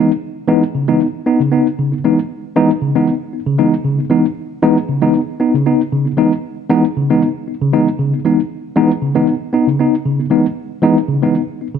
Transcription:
Already playing: E3 G#3 B3 D#4
0.48 E3 G#3 B3 D#4
0.75 C#3
0.88 E3 G#3 B3 D#4
1.01 B3 D#4
1.26 B3 D#4
1.40 C#3
1.52 B3 D#4
1.79 C#3
1.92 B3 D#4
2.04 E3 G#3 B3 D#4
2.56 E3 G#3 B3 D#4
2.82 C#3
2.95 E3 G#3 B3 D#4
3.07 B3 D#4
3.33 B3 D#4
3.47 C#3
3.58 E3 G#3 B3 D#4
3.85 C#3
3.98 B3 D#4
4.10 E3 G#3 B3 D#4
4.62 E3 G#3 B3 D#4
4.89 C#3
5.02 E3 G#3 B3 D#4
5.14 B3 D#4
5.40 B3 D#4
5.54 C#3
5.66 B3 D#4
5.92 C#3
6.05 B3 D#4
6.17 E3 G#3 B3 D#4
6.69 E3 G#3 B3 D#4
6.97 C#3
7.10 E3 G#3 B3 D#4
7.23 B3 D#4
7.48 B3 D#4
7.61 C#3
7.73 E3 G#3 B3 D#4
7.99 C#3
8.14 B3 D#4
8.25 E3 G#3 B3 D#4
8.76 E3 G#3 B3 D#4
9.02 C#3
9.15 E3 G#3 B3 D#4
9.28 B3 D#4
9.53 B3 D#4
9.68 C#3
9.79 B3 D#4
10.06 C#3
10.19 B3 D#4
10.30 E3 G#3 B3 D#4
10.82 E3 G#3 B3 D#4
11.08 C#3
11.22 E3 G#3 B3 D#4
11.35 B3 D#4
11.61 B3 D#4
11.75 C#3

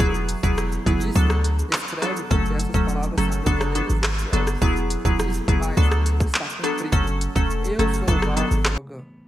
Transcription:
0.00 E1 F#3 B3 E4 G#4, kick, shaker
0.14 shaker
0.29 closed hi-hat, shaker
0.43 E1 F#3 B3 E4 G#4, kick, shaker
0.58 cross-stick, shaker
0.72 shaker
0.86 F#1 F#3 B3 E4 G#4, kick, closed hi-hat, shaker
1.01 shaker
1.15 D2 F#3 B3 D4 A4, kick, shaker
1.30 cross-stick, shaker
1.44 closed hi-hat, shaker
1.59 shaker
1.73 clap, shaker
1.88 shaker
2.02 F#3 B3 D4 A4, cross-stick, closed hi-hat, shaker
2.16 shaker
2.31 F#1 F#3 A3 C#4 A4, kick, shaker
2.45 shaker
2.60 closed hi-hat, shaker
2.74 E1 F#3 A3 C#4 A4, kick, shaker
2.89 shaker
3.03 shaker
3.18 F#1 F#3 A3 C#4 A4, cross-stick, closed hi-hat, shaker
3.32 shaker
3.46 F#1 F#3 B3 D4 A4, kick, shaker
3.61 cross-stick, shaker
3.75 F#3 B3 D4 A4, closed hi-hat, shaker
3.90 G#1, shaker
4.04 cross-stick, clap, shaker
4.19 shaker
4.33 F#1 F#3 B3 D4 A4, closed hi-hat, shaker
4.47 cross-stick, shaker
4.62 E1 F#3 B3 E4 G#4, kick, shaker
4.76 shaker
4.90 closed hi-hat, shaker
5.05 E1 F#3 B3 E4 G#4, kick, shaker
5.19 cross-stick, shaker
5.34 shaker
5.48 F#1 F#3 B3 E4 G#4, kick, closed hi-hat, shaker
5.63 shaker
5.77 D2 F#3 B3 D4 A4, kick, shaker
5.92 cross-stick, shaker
6.06 closed hi-hat, shaker
6.20 kick, shaker
6.35 clap, shaker
6.50 shaker
6.63 F#3 B3 D4 A4, cross-stick, closed hi-hat, shaker
6.78 shaker
6.92 F#1 F#3 A3 C#4 A4, kick, shaker
7.07 shaker
7.21 closed hi-hat, shaker
7.35 E1 F#3 A3 C#4 A4, kick, shaker
7.50 shaker
7.65 shaker
7.79 F#1 F#3 A3 C#4 A4, cross-stick, closed hi-hat, shaker
7.93 shaker
8.08 F#1 F#3 B3 D4 A4, kick, shaker
8.22 cross-stick, shaker
8.37 F#3 B3 D4 A4, closed hi-hat, shaker
8.51 G#1, shaker
8.65 cross-stick, clap, shaker

